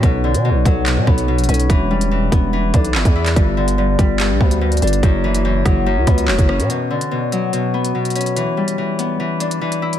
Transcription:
<<
  \new Staff \with { instrumentName = "Harp" } { \clef bass \time 4/4 \key b \minor \tempo 4 = 144 b,8 d8 b,8 fis8 b,8 b8 b,8 cis'8 | e8 g8 e8 b8 e8 d'8 e8 e'8 | g,8 d8 g,8 g8 g,8 b8 g,8 d'8 | fis,8 e8 fis,8 fis8 fis,8 b8 fis,8 cis'8 |
b,8 d8 b,8 fis8 b,8 b8 b,8 cis'8 | e8 g8 e8 b8 e8 d'8 e8 e'8 | }
  \new Staff \with { instrumentName = "808-style bass" } { \clef bass \time 4/4 \key b \minor b,,8. b,16. b,,16. b,,8. b,16 b,,8. ais,,16 b,,8 | e,,4. e,,4 b,,8 g,,16 e,8. | g,,4. g,,8. ais,,16 d,4 g,,8 | fis,,4. fis,,8. cis,16 cis,8 e,,16 fis,,8 ais,16 |
r1 | r1 | }
  \new DrumStaff \with { instrumentName = "Drums" } \drummode { \time 4/4 <hh bd>8. hh16 r8 <hh bd>8 <hc hh>8 bd16 hh16 r16 hh32 hh32 hh32 hh32 hh16 | <hh bd>8. hh16 r8 <hh bd>8 r8 <hh bd>16 hh16 hc16 <hh bd>8 <hc hh>16 | <hh bd>8. hh16 r8 <hh bd>8 <hc hh>8 bd16 hh16 r16 hh32 hh32 hh32 hh32 hh16 | <hh bd>8. hh16 r8 <hh bd ss>8 r8 <hh bd>16 hh16 hc16 <hh bd>16 ss16 hh16 |
hh8. hh16 r8 hh8 hh8. hh16 r16 hh32 hh32 hh32 hh32 hh16 | hh8. hh16 r8 hh8 r8 hh16 hh16 r16 hh8 hh16 | }
>>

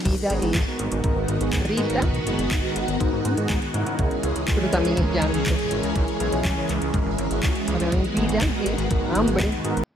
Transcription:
<<
  \new Staff \with { instrumentName = "Analog polysynth" } { \time 4/4 \key gis \minor \tempo 4 = 122 r8 <gis, b dis' fis' gis'>16 r8 <gis, b dis' fis' ais'>8. <gis, b dis' fis' ais'>8. <gis, b dis' fis' gis'>16 r8 <gis, b dis' fis' ais'>8~ | <gis, b dis' fis' ais'>8 <gis, b dis' fis' gis'>16 r8 <gis, b dis' fis' ais'>8. <gis, b dis' fis' ais'>8. <gis, b dis' fis' gis'>16 r8 <cis gis cis' e' ais'>8~ | <cis gis cis' e' ais'>8 <cis gis cis' e' gis'>16 r8 <cis gis cis' e' ais'>8. <cis gis cis' e' ais'>8. <cis gis cis' e' gis'>16 r8 <cis gis cis' e' ais'>8~ | <cis gis cis' e' ais'>8 <cis gis cis' e' gis'>16 r8 <cis gis cis' e' ais'>8. <cis gis cis' e' ais'>8. <cis gis cis' e' fis'>8. <gis, gis cis' e' gis'>16 r16 |
r8 <gis, b dis' fis' gis'>16 r8 <gis, b dis' fis' ais'>8. <gis, b dis' fis' ais'>8. <gis, b dis' fis' gis'>16 r8 <gis, b dis' fis' ais'>8 | }
  \new Staff \with { instrumentName = "String machine" } { \time 4/4 \key gis \minor << { <dis b fis'>1~ | <dis b fis'>1 | <e cis' gis'>1~ | <e cis' gis'>1 |
<dis b fis'>1 | } \\ { gis1~ | gis1~ | gis1~ | gis1~ |
gis1 | } >> }
  \new Staff \with { instrumentName = "Analog synth bass" } { \clef bass \time 4/4 \key gis \minor gis,,16 r16 gis,,16 gis,,16 gis,,16 r16 gis,,16 gis,,16 gis,,16 gis,,16 gis,,16 gis,,16 gis,,16 r16 gis,16 gis,,16 | fis,,16 r16 fis,,16 fis,,16 gis,,16 r16 gis,,16 gis,,16 gis,16 gis,16 gis,16 gis,16 gis,16 r16 gis,16 gis,16 | cis,16 r16 cis,16 cis,16 cis,16 r16 cis,16 cis,16 cis,16 cis,16 cis,16 cis,16 cis,16 r16 gis,,16 cis,16 | b,,16 r16 b,,16 b,,16 cis,16 r16 cis,16 cis,16 gis,,16 gis,,16 gis,,16 gis,,16 cis,16 r16 cis,16 cis,16 |
gis,,16 r16 gis,,16 gis,,16 gis,,16 r16 gis,,16 gis,,16 gis,,16 gis,,16 gis,,16 gis,,16 gis,,16 r16 gis,16 gis,,16 | }
  \new DrumStaff \with { instrumentName = "Drums" } \drummode { \time 4/4 <cymc hh bd>16 hh16 hh16 hh16 <hc hh bd>8 hh16 hh16 <hh bd>8 hh16 hh16 <hc hh bd>16 hh16 hh16 hh16 | <hh bd>16 hh16 hh16 hh16 <hc hh bd>8 hh16 hh16 <hh bd>8 hh16 hh16 <hc hh bd>16 hh16 hh16 hh16 | <hh bd>16 hh16 hh16 hh16 <hc hh bd>8 hh16 hh16 <hh bd>8 hh16 hh16 <hc hh bd>16 hh16 hh16 hh16 | <hh bd>16 hh16 hh16 hh16 <hc hh bd>8 <hc hh>16 hh16 <hh bd>8 hh16 hh16 <hc hh bd>16 hh16 hh16 hh16 |
<hh bd>16 hh16 hh16 hh16 <hc hh bd>8 hh16 hh16 <hh bd>8 hh16 hh16 <hc hh bd>16 hh16 hh16 hh16 | }
>>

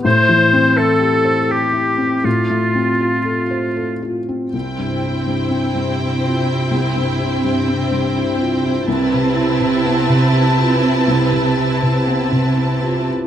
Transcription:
<<
  \new Staff \with { instrumentName = "Violin section" } { \time 3/4 \key c \major \tempo 4 = 82 r2. | r2. | <c'' g''>2.~ | <c'' g''>2. |
<b' a''>2.~ | <b' a''>2~ <b' a''>8 r8 | }
  \new Staff \with { instrumentName = "Clarinet" } { \time 3/4 \key c \major c''4 a'4 g'4 | f'2~ f'8 r8 | r2. | r2. |
r2. | r2. | }
  \new Staff \with { instrumentName = "Oboe" } { \time 3/4 \key c \major c''4 a'4 g'4 | f'2~ f'8 r8 | r2. | r2. |
r2. | r2. | }
  \new Staff \with { instrumentName = "Viola section" } { \time 3/4 \key c \major r2. | r2. | <c' e'>2.~ | <c' e'>2. |
<c' e'>2.~ | <c' e'>2~ <c' e'>8 r8 | }
  \new Staff \with { instrumentName = "Felt piano" } { \time 3/4 \key c \major \tuplet 3/2 { a,8 e8 c'8 e'8 g'8 c''8 g'8 e'8 c'8 } | \tuplet 3/2 { a,8 a8 c'8 f'8 a'8 c''8 a'8 f'8 c'8 } | \tuplet 3/2 { c,8 g,8 e'8 g,8 c'8 g,8 e'8 f'8 e'8 } | \tuplet 3/2 { c,8 g,8 e'8 g,8 c'8 g,8 e'8 f'8 e'8 } |
\tuplet 3/2 { c,8 c8 e'8 c8 b8 c8 e'8 f'8 e'8 } | \tuplet 3/2 { c,8 c8 e'8 c8 b8 c8 e'8 f'8 e'8 } | }
  \new Staff \with { instrumentName = "Cello section" } { \clef bass \time 3/4 \key c \major r2. | r2. | c2.~ | c2. |
c2.~ | c2~ c8 r8 | }
>>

